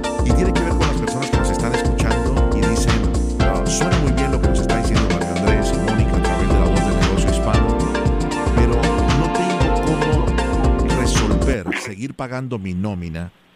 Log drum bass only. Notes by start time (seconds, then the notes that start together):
Already playing: C2
0.19 A#1
0.30 A#1
0.45 A1
0.71 A#1
1.33 G1
2.00 A#1
2.26 G1
2.37 A#1
2.51 A1
2.77 G1
3.03 A1
3.14 A#1
3.40 F1
4.07 A1
4.33 G1
4.44 G1
4.58 F1
4.84 G1
5.47 F1
6.14 A1
6.40 F1
6.50 A1
6.66 G1
6.91 F1
7.17 G1
7.28 A1
7.54 A#1
8.21 C2
8.46 A#1
8.57 A#1
8.72 A1
8.98 A#1
9.61 G1
10.27 A#1
10.53 G1
10.64 A#1
10.79 A1
11.05 G1
11.31 A1
11.42 A#1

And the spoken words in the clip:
y tiene que ver con las personas que nos están escuchando y dicen, ah, suena muy bien lo que nos está diciendo Mario Andrés y Mónica a través de la voz del negocio hispano, pero no tengo cómo resolver seguir pagando mi nómina